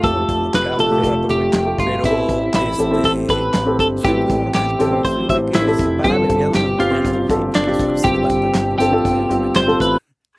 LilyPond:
<<
  \new Staff \with { instrumentName = "Clean electric guitar" } { \time 4/4 \key a \minor \tempo 4 = 120 a'4 b'8 a'4 g'4 f'8 | e'4 e'4 a'8 b'4 a'8 | g'4 g'4 c''8 e''8 e'4 | a'4 g'8 f'4 r8 d'4 |
g'4. g'4. c''8 b'8 | }
  \new Staff \with { instrumentName = "Upright piano" } { \time 4/4 \key a \minor <a f' g'>4~ <a f' g'>16 r16 <a f' g'>16 <a f' g'>8 r16 <a f' g'>8 r16 <a f' g'>8 r16 | <c' g' gis' a'>4~ <c' g' gis' a'>16 r16 <c' g' a'>16 <c' g' a'>8 r16 <c' g' a'>8 r16 <c' g' a'>8 r16 | <c' g' b'>4~ <c' g' b'>16 r16 <c' g' a'>16 <c' g' c''>8 r16 <c' g' c''>8 r16 <c' g' a'>8 r16 | <c' f' g'>4~ <c' f' g'>16 r16 <c' f' g'>16 <c' f' g'>8 r16 <c' f' a'>8 r16 <c' f' g'>8 r16 |
<c' f' g'>4~ <c' f' g'>16 r16 <c' f' a'>16 <c' f' a'>8 r16 <c' f' g'>8 r16 <c' f' a'>8 r16 | }
  \new Staff \with { instrumentName = "Upright piano" } { \clef bass \time 4/4 \key a \minor r1 | a,4. r2 r8 | a,4. r2 r8 | g,4. r2 r8 |
g,4. r2 r8 | }
  \new Staff \with { instrumentName = "Analog synth bass" } { \clef bass \time 4/4 \key a \minor f,,8 f,,8 f,,8 f,,8 f,,8 f,,8 f,,8 g,,8 | a,,8 a,,8 a,,8 a,,8 a,,8 a,,8 a,,8 g,,8 | a,,8 a,,8 a,,8 a,,8 a,,8 a,,8 a,,8 f,,8 | g,,8 g,,8 g,,8 g,,8 g,,8 g,,8 g,,8 f,,8 |
g,,8 g,,8 g,,8 g,,8 g,,8 g,,8 g,,8 a,,8 | }
  \new DrumStaff \with { instrumentName = "Drums" } \drummode { \time 4/4 <hh bd>8 <hh bd>8 <hc hh sn>8 hh8 <hh bd>8 hh8 <hc hh sn>8 <hh bd>8 | <hh bd>8 <hh bd>8 <hc hh sn>8 hh8 <hh bd>8 <hh bd>8 <hc hh sn>8 <hh bd>8 | <hh bd>8 <hh bd>8 <hc hh sn>8 hh8 <hh bd>8 <hh bd>8 <hc hh sn>16 sn16 <hh bd>8 | <hh bd>8 <hh bd>8 <hc hh sn>8 hh8 <hh bd>8 <hh bd>8 <hc hh sn>16 sn16 <hh bd>8 |
<hh bd>8 <hh bd>8 <hc hh sn>8 hh8 <hh bd>8 hh8 <hc hh sn>16 sn16 <hh bd>8 | }
>>